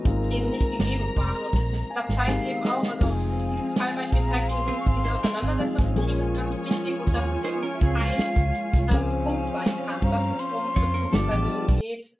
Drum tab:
CC |----------------|x---------------|----------------|----------------|
HH |xxxxxxox--------|-xxxxxxxxxxxxxox|xxxxxxxxxxxxxxxx|xxxxxxoxxxxxxxxx|
SD |----o---oo-oo-oo|----o-------o--o|----o-------o--o|----o-------o--o|
BD |o--o--o-o-------|o-----o---o----o|------o---o--o-o|o-----o---o----o|